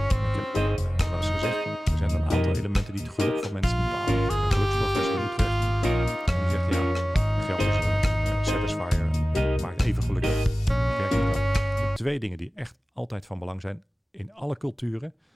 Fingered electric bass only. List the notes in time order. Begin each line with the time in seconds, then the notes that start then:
0.11 G#1
0.56 G1
0.78 F1
1.88 D#2
2.32 F2
3.64 A#1
4.08 G#1
4.30 G1
5.40 G#1
5.84 A#1
6.28 F2
7.16 G#1
7.60 G1
7.83 G1
8.04 G#1
8.92 D#2
9.37 C2
9.80 A#1
10.25 G#1
10.68 A#1
11.13 G#1
11.36 G1